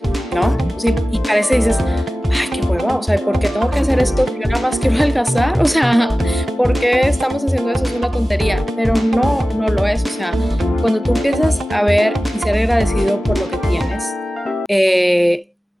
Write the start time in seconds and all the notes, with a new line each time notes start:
Already playing: A#3 D4 F4 A4
0.04 F1 A#3 F4 G4, muted clean electric guitar stroke, kick, closed hi-hat
0.14 snare, clap, closed hi-hat
0.32 C2 A#3 C4 F4 G4, closed hi-hat
0.41 C2 A#3 D4 E4 A4, muted clean electric guitar stroke, kick, closed hi-hat
0.60 C4, kick, closed hi-hat
0.70 C2, muted clean electric guitar stroke, closed hi-hat
0.87 C2 A3 A#3 D4 E4 A4, closed hi-hat
0.97 A#3, kick, closed hi-hat
1.15 A#1 E4 C5, closed hi-hat
1.25 snare, clap, closed hi-hat
1.42 D5, closed hi-hat
1.52 C2 A3 A#3 D4 E4 G4 A4 E5, closed hi-hat
1.70 A1 A#4 G5, closed hi-hat
1.78 D2 F3 C4 D4 E4 F4 A4, kick, closed hi-hat
1.97 closed hi-hat
2.07 A3, closed hi-hat
2.24 C2 C4 D4 F4, muted clean electric guitar stroke, kick, closed hi-hat
2.35 snare, clap, closed hi-hat
2.52 D2 C4 D4 F4, closed hi-hat
2.62 D2, muted clean electric guitar stroke, kick, closed hi-hat
2.79 C4, closed hi-hat
2.89 F2 A3, closed hi-hat
3.07 F2, closed hi-hat
3.17 C4 D4 F4, muted clean electric guitar stroke, closed hi-hat
3.35 D2 C4, kick, closed hi-hat
3.45 F4 D5, muted clean electric guitar stroke, snare, clap, closed hi-hat
3.62 D2 E4 F4 C5, closed hi-hat
3.72 C2 D4, closed hi-hat
3.90 D2 C4 A4, closed hi-hat
3.99 G1 G3 A#3 D4 F4 G4 A4, kick, closed hi-hat
4.17 snare, closed hi-hat
4.27 A3, closed hi-hat
4.45 F1 A#3 F4 G4, muted clean electric guitar stroke, kick, closed hi-hat
4.55 snare, clap, closed hi-hat
4.72 C2 A#3 F4 G4, closed hi-hat
4.81 C2 A#3 D4 E4 A4, muted clean electric guitar stroke, kick, closed hi-hat
5.00 C4, kick, snare, closed hi-hat
5.10 muted clean electric guitar stroke, closed hi-hat
5.27 C3 A#3 D4 E4 A4, closed hi-hat
5.37 C4, kick, closed hi-hat
5.55 C3, kick, closed hi-hat
5.65 snare, clap, closed hi-hat
5.83 C3, closed hi-hat
5.92 A#3 D4 E4 A4, closed hi-hat
6.10 A1, closed hi-hat
6.19 D2 F3 C4 D4 E4 F4 A4, kick, closed hi-hat
6.38 closed hi-hat
6.48 A3, closed hi-hat
6.65 C2 C4 D4 F4, muted clean electric guitar stroke, kick, closed hi-hat
6.75 snare, clap, closed hi-hat
6.93 D2 C4 D4 F4, closed hi-hat
7.03 D2, muted clean electric guitar stroke, kick, open hi-hat
7.20 C4, closed hi-hat
7.30 F2 A3, closed hi-hat
7.47 F2, closed hi-hat
7.57 C4 D4 E4 F4 A4, muted clean electric guitar stroke, closed hi-hat
7.75 D2 C4, kick, closed hi-hat
7.85 muted clean electric guitar stroke, snare, clap, closed hi-hat
8.02 D2 F4, closed hi-hat
8.13 C2 D4, open hi-hat
8.30 D2, closed hi-hat
8.40 G1 G3 A#3 D4 F4 G4 A4, kick, closed hi-hat
8.58 closed hi-hat
8.68 A#3, closed hi-hat
8.85 F1 A#3 F4 G4, muted clean electric guitar stroke, kick, closed hi-hat
8.95 snare, clap, closed hi-hat
9.12 C2 A#3 C4 F4 G4, closed hi-hat
9.22 C2 A#3 D4 E4 G#4, muted clean electric guitar stroke, kick, open hi-hat
9.31 A4
9.40 C4, kick, closed hi-hat
9.50 C2, muted clean electric guitar stroke, closed hi-hat
9.68 C2 A3 A#3 D4 E4 A4, closed hi-hat
9.78 A#3, kick, closed hi-hat
9.95 A#1, closed hi-hat
10.05 snare, clap, closed hi-hat
10.23 closed hi-hat
10.33 C2 A3 A#3 D4 E4 A4, open hi-hat
10.50 A1, closed hi-hat
10.60 D2 F3 C4 D4 E4 F4 A4, kick, closed hi-hat
10.78 closed hi-hat
10.88 A3, closed hi-hat
11.05 C2 C4 D4 F4, muted clean electric guitar stroke, kick, closed hi-hat
11.15 snare, clap, closed hi-hat
11.33 D2 C4 D4 F4, closed hi-hat
11.43 D2, muted clean electric guitar stroke, kick, open hi-hat
11.60 C4, closed hi-hat
11.70 F2 A3, closed hi-hat
11.88 F2, closed hi-hat
11.98 C4 D4 E4 F4 A4, muted clean electric guitar stroke, closed hi-hat
12.15 D2 C4, kick, closed hi-hat
12.25 muted clean electric guitar stroke, snare, clap, closed hi-hat
12.42 D2 F4, closed hi-hat
12.53 C2 D4, open hi-hat
12.71 D2, closed hi-hat
12.80 G1 G3 A#3 D4 F4 G4 A4, kick, closed hi-hat
12.98 snare, closed hi-hat
13.08 A#3, closed hi-hat
13.25 F1 A#3 F4 G4, muted clean electric guitar stroke, kick, closed hi-hat
13.35 snare, clap, closed hi-hat
13.53 C2 A#3 C4 F4 G4, closed hi-hat
13.63 C2 A#3 D4 E4 A4 C6, muted clean electric guitar stroke, kick, open hi-hat
13.81 C4 A#5, kick, snare, closed hi-hat
13.91 G5
14.36 F5
14.45 A#3 C#4 E4 G4 E5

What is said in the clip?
¿no? y parece, dices, ay, qué hueva, o sea, ¿por qué tengo que hacer esto si yo nada más quiero adelgazar? O sea, ¿por qué estamos haciendo eso? Es una tontería, pero no, no lo es. O sea, cuando tú empiezas a ver y ser agradecido por lo que tienes, eh,